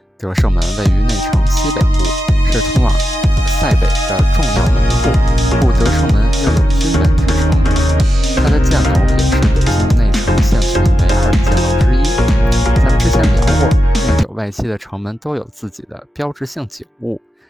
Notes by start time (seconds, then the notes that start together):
0.38 D#4 D#5 D#6, kick, closed hi-hat
0.59 G5, open hi-hat
0.76 C6
0.86 A#5, kick, closed hi-hat
1.09 open hi-hat
1.23 closed hi-hat
1.33 kick, closed hi-hat
1.47 closed hi-hat
1.57 open hi-hat
1.70 closed hi-hat
1.81 kick, closed hi-hat
1.94 closed hi-hat
1.99 closed hi-hat
2.05 open hi-hat
2.18 closed hi-hat
2.28 kick, closed hi-hat
2.35 G#5
2.52 open hi-hat
2.76 kick, closed hi-hat
2.81 F5
2.89 open hi-hat
3.00 open hi-hat
3.13 closed hi-hat
3.24 kick, closed hi-hat
3.37 kick, closed hi-hat
3.47 open hi-hat
3.61 closed hi-hat
3.71 kick, closed hi-hat
3.85 closed hi-hat
3.90 closed hi-hat
3.95 open hi-hat
4.09 closed hi-hat
4.19 C#4, kick, closed hi-hat
4.34 A#4
4.43 open hi-hat
4.56 A#1 A#3 F4 G#4 A#4 C#5
4.66 kick, closed hi-hat
4.90 open hi-hat
5.04 A#1 A#3 F4 G#4 A#4 F5, closed hi-hat
5.14 A#1 A#3 F4 G#4 A#4 D#5, kick, closed hi-hat
5.28 closed hi-hat
5.38 open hi-hat
5.51 A#1 A#3 F4 G#4 A#4 C#5, closed hi-hat
5.62 kick, closed hi-hat
5.75 closed hi-hat
5.80 closed hi-hat
5.86 D#2 D#3 D#4 G#4 A#4 F5, open hi-hat
5.99 closed hi-hat
6.09 kick, closed hi-hat
6.33 open hi-hat
6.47 D#2 D#3 D#4 G#4 A#4 C#5
6.57 kick, closed hi-hat
6.65 D#5
6.70 open hi-hat
6.81 open hi-hat
6.94 D#2 D#3 D#4 G#4 A#4 C#5, closed hi-hat
7.05 kick, closed hi-hat, swell
7.18 kick, closed hi-hat
7.28 D#2 D#3 D#4 G#4 A#4 C#5, open hi-hat
7.42 closed hi-hat
7.52 kick, closed hi-hat
7.66 D#2 D#3 D#4 G#4 A#4 C#5, closed hi-hat
7.71 closed hi-hat
7.76 D#2 C3 D#4 G#4 A#4 C#5, open hi-hat
7.89 closed hi-hat
8.00 C4, kick, closed hi-hat, crash
8.24 open hi-hat
8.37 C2 C3 D#4 G4 A#4 C5
8.47 kick, snare, closed hi-hat
8.66 G5
8.71 open hi-hat
8.85 C2 C3 D#4 G4 A#4 F5, closed hi-hat
8.95 C2 C3 D#4 G4 A#4 D#5, kick, closed hi-hat
9.08 closed hi-hat
9.19 open hi-hat
9.32 C2 C3 D#4 G4 A#4 C5, closed hi-hat
9.42 kick, snare, closed hi-hat
9.56 closed hi-hat
9.61 closed hi-hat
9.66 F1 F3 D#4 F4 G#4 F5, open hi-hat
9.80 C5, closed hi-hat
9.90 kick, closed hi-hat
10.02 G#5
10.14 snare, open hi-hat
10.27 F1 F3 D#4 F4 G#4 C5
10.38 kick, snare, closed hi-hat
10.51 open hi-hat
10.62 open hi-hat
10.75 F1 F3 D#4 F4 G#4 C5, closed hi-hat
10.86 kick, closed hi-hat
10.99 kick, closed hi-hat
11.09 F1 F3 D#4 F4 G#4 C5, open hi-hat
11.23 closed hi-hat
11.33 kick, snare, closed hi-hat
11.47 F2 F3 D#4 F4 G#4 C5, closed hi-hat
11.52 closed hi-hat
11.57 F1 D#4 F4 G#4 C5, open hi-hat
11.70 closed hi-hat
11.81 kick, closed hi-hat
11.88 A#4 C#5
12.05 open hi-hat
12.18 A#1 A#3 F4 G#4 A#4 C#5
12.28 kick, snare, closed hi-hat
12.52 open hi-hat
12.66 A#1 A#3 F4 G#4 A#4 F5, closed hi-hat
12.76 A#1 A#3 F4 G#4 A#4 D#5, kick, closed hi-hat
12.89 closed hi-hat
13.00 open hi-hat
13.13 A#1 A#3 F4 G#4 A#4 C#5, closed hi-hat
13.23 kick, snare, closed hi-hat
13.37 closed hi-hat
13.42 closed hi-hat
13.47 D#2 D#3 D#4 G#4 A#4 F5, open hi-hat
13.61 closed hi-hat
13.71 kick, closed hi-hat
13.95 snare, open hi-hat
14.08 D#2 D#3 D#4 G#4 A#4 C#5
14.19 kick, snare, closed hi-hat